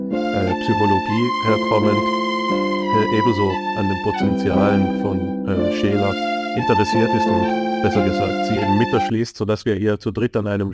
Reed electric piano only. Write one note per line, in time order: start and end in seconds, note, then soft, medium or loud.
0.00 0.14 G3 medium
0.00 0.13 C4 medium
0.00 0.14 E4 medium
0.00 0.13 B4 medium
0.11 1.11 A3 medium
0.11 1.12 D4 medium
0.11 1.12 F4 medium
0.11 1.12 C5 medium
1.48 1.76 A3 medium
1.48 1.76 E4 medium
1.48 1.77 F4 medium
1.48 1.77 C5 medium
1.81 2.50 A3 medium
1.81 2.51 E4 medium
1.81 2.50 F4 medium
1.81 2.51 C5 medium
2.50 3.60 G3 medium
2.50 3.60 D4 medium
2.50 3.61 F4 medium
2.50 3.61 C5 medium
4.20 4.48 G3 medium
4.20 4.49 C4 medium
4.20 4.49 E4 medium
4.20 4.50 B4 medium
4.55 5.30 G3 medium
4.55 5.30 C4 medium
4.55 4.63 D#4 soft
4.55 5.31 B4 medium
4.63 5.34 E4 medium
5.56 6.57 A3 medium
5.56 6.57 D4 medium
5.56 6.57 F4 medium
5.56 6.58 C5 medium
6.92 7.21 A3 medium
6.92 7.21 E4 medium
6.92 7.22 F4 medium
6.92 7.22 C5 medium
7.26 7.95 A3 medium
7.26 7.95 E4 medium
7.26 7.95 F4 medium
7.26 7.96 C5 medium
7.95 9.05 G3 medium
7.95 9.05 D4 medium
7.95 9.05 F4 medium
7.95 9.06 C5 medium